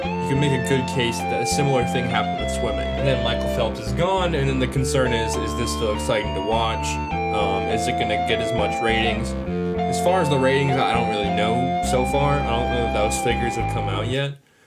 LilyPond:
<<
  \new Staff \with { instrumentName = "Lead electric guitar" } { \time 4/4 \key f \major \tempo 4 = 102 a''2 g''4. f''8 | e''4 d''4 r2 | r8 a''8 c'''4 bes''4 a''4 | g''4 f''4 e''8 g''4 r8 |
r8 f''8 a''4 g''4 f''4 | g''2.~ g''8 r8 | }
  \new Staff \with { instrumentName = "Vibraphone" } { \time 4/4 \key f \major a'4 c''4 a'8 r8 c''4 | c''4 e''4 c''8 d''8 d''4 | a'4 d''4 c''8 r8 d''4 | a'4 c''4 a'8 c''8 c''4 |
a'4 c''4 a'8 c''8 c''4 | c''4 e''4 c''8 d''8 d''4 | }
  \new Staff \with { instrumentName = "Clean electric guitar" } { \clef bass \time 4/4 \key f \major f8 a8 f8 c'8 f8 a8 c'8 f8 | c8 g8 e8 d'8 e8 g8 d'8 e8 | d8 a8 d8 d'8 d8 a8 d'8 d8 | e8 a8 e8 c'8 e8 a8 c'8 e8 |
f8 a8 f8 c'8 f8 a8 c'8 f8 | c8 g8 e8 d'8 e8 g8 d'8 e8 | }
  \new Staff \with { instrumentName = "Fingered electric bass" } { \clef bass \time 4/4 \key f \major f,8 f,2 f,16 r16 f,4 | c,8 c,2 c,16 r16 c,4 | d,8 d,2 d,16 r16 d,4 | e,8 e,2 e,16 r16 c,4 |
f,8 f,2 f,16 r16 f,4 | c,8 c,2 c,16 r16 aes,,4 | }
>>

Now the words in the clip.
you can make a good case that a similar thing happened with swimming. And then Michael Phelps is gone, and then the concern is is this still exciting to watch? Um, is it going to get as much ratings? As far as the ratings, I don't really know so far. I don't know if those figures have come out yet.